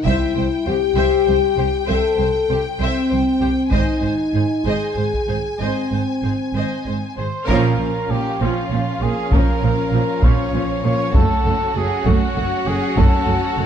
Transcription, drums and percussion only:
0.05 taiko
3.71 taiko
5.14 taiko
7.48 taiko
9.32 taiko
10.23 taiko
11.14 taiko
12.06 taiko
12.97 taiko

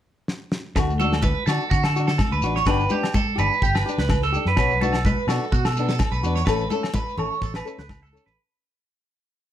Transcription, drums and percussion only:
0.28 snare
0.52 snare
0.76 kick, snare, muted conga, low agogo, shekere
0.90 shekere
1.00 high conga, shekere
1.13 snare, low agogo, shekere
1.22 kick, high conga, shekere
1.47 snare, low agogo, shekere
1.61 shekere
1.71 kick, muted conga, shekere
1.84 snare, low agogo, shekere
1.96 muted conga, shekere
2.08 snare, shekere
2.18 kick, snare, high conga, low agogo, shekere
2.32 shekere
2.42 muted conga, shekere
2.56 snare
2.65 kick, snare, muted conga, low agogo, shekere
2.79 shekere
2.89 high conga, shekere
3.03 snare, low agogo
3.14 kick, high conga, shekere
3.38 low conga, low agogo, shekere
3.53 shekere
3.62 kick, muted conga, shekere
3.75 snare, low agogo, shekere
3.87 muted conga, shekere
3.98 snare, shekere
4.09 kick, snare, high conga, low agogo, shekere
4.22 snare, shekere
4.34 muted conga, shekere
4.46 snare
4.56 kick, snare, muted conga, low agogo, shekere
4.71 shekere
4.82 high conga, shekere
4.93 snare, low agogo, shekere
5.05 kick, high conga, shekere
5.28 snare, low agogo, shekere
5.43 shekere
5.52 kick, muted conga, shekere
5.65 snare, low agogo, shekere
5.76 muted conga, shekere
5.89 snare, shekere
5.99 kick, snare, high conga, low agogo, shekere
6.13 shekere
6.23 muted conga, shekere
6.36 snare
6.47 kick, snare, muted conga, low agogo, shekere
6.61 shekere
6.70 high conga, shekere
6.83 snare, low agogo
6.94 kick, high conga, shekere
7.09 shekere
7.18 low conga, low agogo
7.33 shekere
7.42 kick, snare, muted conga, shekere
7.54 snare, low agogo, shekere
7.65 muted conga, shekere
7.79 snare, shekere
7.89 kick, snare, high conga, low agogo, shekere
8.06 shekere
8.17 shekere
8.26 snare

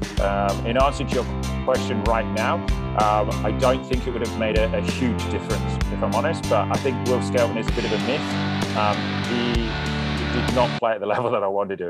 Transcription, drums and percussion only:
0.02 snare
0.17 kick, closed hi-hat
0.49 closed hi-hat
0.80 kick, closed hi-hat
1.11 snare, closed hi-hat
1.43 closed hi-hat
1.75 closed hi-hat
2.06 kick, closed hi-hat
2.37 closed hi-hat
2.68 kick, closed hi-hat
3.00 snare, closed hi-hat
3.31 closed hi-hat
3.62 closed hi-hat
3.93 kick, closed hi-hat
4.25 closed hi-hat
4.56 kick, closed hi-hat
4.88 snare, closed hi-hat
5.19 closed hi-hat
5.50 closed hi-hat
5.81 kick, closed hi-hat
6.12 closed hi-hat
6.43 closed hi-hat
6.74 snare, closed hi-hat
7.06 closed hi-hat
7.37 closed hi-hat
7.68 kick, crash
8.00 ride
8.31 ride
8.62 snare, ride
8.93 ride
9.24 ride
9.55 kick, ride
9.86 ride
10.17 ride
10.48 snare, ride

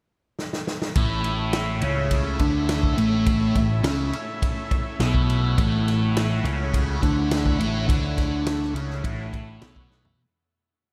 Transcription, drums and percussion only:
0.39 snare
0.53 snare
0.67 snare
0.82 snare
0.95 kick, ride
1.24 ride
1.53 snare, ride
1.81 ride
2.11 kick, ride
2.39 kick, ride
2.69 snare, ride
2.83 kick
2.98 ride
3.26 kick, ride
3.55 kick, ride
3.84 snare, ride
4.13 ride
4.42 kick, ride
4.71 kick, ride
5.00 snare, ride
5.14 kick
5.30 ride
5.58 kick, ride
5.88 snare, ride
6.17 snare, ride
6.45 ride
6.74 kick, ride
7.02 kick, ride
7.31 snare, ride
7.46 kick
7.60 ride
7.89 kick, ride
8.18 kick, snare, ride
8.46 snare, ride
8.62 snare
8.76 ride
8.90 snare
9.04 kick, ride
9.33 kick, ride
9.62 snare, ride
9.76 kick
9.91 snare
10.05 floor tom

